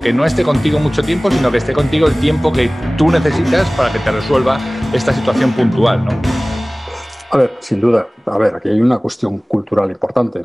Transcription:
Already playing: E2 C#3
0.27 G#1 E2 B2, open hi-hat
0.55 A1 A2 E3, kick, open hi-hat
1.03 A2 E3, open hi-hat
1.30 A1 A2 F#3, snare, open hi-hat
1.79 A2 E3, kick, open hi-hat
2.06 E1 E2 B2, kick, open hi-hat
2.30 E2
2.54 E2 B2, kick, open hi-hat
2.81 G#1 E2 C#3, high tom
3.06 E2, snare
3.30 E2 B2, mid tom
3.45 snare
3.57 A1 A2 E3 A3, kick, crash
4.06 kick, crash
4.20 crash
4.34 kick, crash
4.59 crash
4.82 kick, crash
4.97 crash
5.10 kick, crash
5.35 snare
5.59 high tom
5.72 mid tom
5.86 mid tom
6.10 floor tom
6.23 A1 A2 E3, kick, snare, crash
6.27 A3

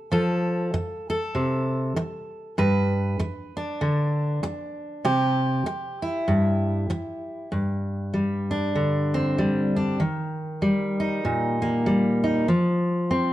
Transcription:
0.12 F3 A4
0.74 muted steel-string acoustic guitar stroke
1.10 A4
1.35 C3
1.96 muted steel-string acoustic guitar stroke
2.58 G2 B4
3.19 muted steel-string acoustic guitar stroke
3.57 D4
3.81 D3
4.43 muted steel-string acoustic guitar stroke
5.05 C3 G4
5.66 muted steel-string acoustic guitar stroke
6.02 E4
6.28 G2
6.90 muted steel-string acoustic guitar stroke
7.52 G2
8.14 G3
8.51 D4
8.75 D3
9.14 C4
9.38 G3
9.76 D4
10.00 D#3
10.62 G3
11.00 D#4
11.25 A#2
11.62 A#3
11.86 G3
12.24 D#4
12.48 F3
13.11 C4

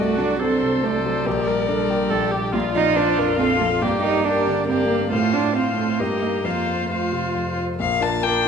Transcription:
Already playing: C2 A3 F#4 A4
0.00 D5
0.18 F#3 D4
0.39 C4 D4 A4 C5
0.61 C3 A4
0.83 C2 A3 C5 D5
1.05 F#3 G3
1.25 A#1 G4 A#4
1.47 G3 A#4
1.68 D4 A4 A#4
1.90 A#2 G4
2.10 A#1 A4
2.31 G3 G4
2.52 A#1 A#3 F4 D5
2.75 F3 D#4
2.96 D4 F4 C5
3.18 F2 A#4
3.38 A#1 C4 A4 F5
3.60 F3 A#3
3.82 G2 A#3 G4 D5
4.03 A#3 D#4
4.25 D4 G4 A#4 D5
4.47 D3
4.68 G2 C4 G4 A#4 D5
4.89 A#3
5.11 A2 A3 F4 C5 F5
5.33 C4 D4
5.54 C4 F4 C5 F5
5.76 A3
5.98 G2 A#3 G4 A#4 D#5
6.21 A#3 D#4 D#5
6.44 F2 A#3 F4 C5 F5
6.67 C4
6.82 A#3
6.89 A3 F4 C5 F5
7.12 C3
7.35 F2
7.57 C4
7.79 A#1 A#3 A#4 F5
8.00 D4 F4 A#4 A5
8.22 D4 F4 A#4 G5
8.44 D4 F4

